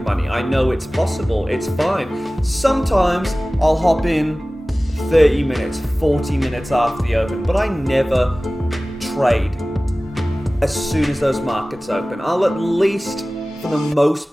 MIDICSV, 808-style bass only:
0, 0, Header, 1, 2, 480
1, 0, Start_track
1, 0, Key_signature, -1, "minor"
1, 0, Tempo, 576923
1, 62, Time_signature, 4, 2, 24, 8
1, 11601, End_track
2, 0, Start_track
2, 0, Title_t, "808-style bass"
2, 0, Program_c, 0, 38
2, 62, Note_on_c, 0, 41, 107
2, 391, Note_off_c, 0, 41, 0
2, 437, Note_on_c, 0, 41, 100
2, 648, Note_off_c, 0, 41, 0
2, 782, Note_on_c, 0, 40, 95
2, 900, Note_off_c, 0, 40, 0
2, 1022, Note_on_c, 0, 41, 103
2, 1352, Note_off_c, 0, 41, 0
2, 1396, Note_on_c, 0, 41, 86
2, 1489, Note_off_c, 0, 41, 0
2, 1982, Note_on_c, 0, 33, 104
2, 2311, Note_off_c, 0, 33, 0
2, 2357, Note_on_c, 0, 28, 92
2, 2568, Note_off_c, 0, 28, 0
2, 2701, Note_on_c, 0, 28, 93
2, 2820, Note_off_c, 0, 28, 0
2, 2942, Note_on_c, 0, 33, 99
2, 3271, Note_off_c, 0, 33, 0
2, 3316, Note_on_c, 0, 29, 81
2, 3409, Note_off_c, 0, 29, 0
2, 3901, Note_on_c, 0, 38, 107
2, 4231, Note_off_c, 0, 38, 0
2, 4277, Note_on_c, 0, 38, 85
2, 4488, Note_off_c, 0, 38, 0
2, 4621, Note_on_c, 0, 36, 94
2, 4740, Note_off_c, 0, 36, 0
2, 4861, Note_on_c, 0, 38, 86
2, 5191, Note_off_c, 0, 38, 0
2, 5236, Note_on_c, 0, 38, 86
2, 5329, Note_off_c, 0, 38, 0
2, 5820, Note_on_c, 0, 41, 109
2, 6150, Note_off_c, 0, 41, 0
2, 6196, Note_on_c, 0, 36, 88
2, 6407, Note_off_c, 0, 36, 0
2, 6541, Note_on_c, 0, 36, 89
2, 6659, Note_off_c, 0, 36, 0
2, 6781, Note_on_c, 0, 41, 97
2, 7111, Note_off_c, 0, 41, 0
2, 7155, Note_on_c, 0, 38, 90
2, 7249, Note_off_c, 0, 38, 0
2, 7741, Note_on_c, 0, 41, 105
2, 8071, Note_off_c, 0, 41, 0
2, 8118, Note_on_c, 0, 41, 98
2, 8328, Note_off_c, 0, 41, 0
2, 8463, Note_on_c, 0, 40, 96
2, 8581, Note_off_c, 0, 40, 0
2, 8703, Note_on_c, 0, 41, 100
2, 9032, Note_off_c, 0, 41, 0
2, 9077, Note_on_c, 0, 41, 90
2, 9170, Note_off_c, 0, 41, 0
2, 11601, End_track
0, 0, End_of_file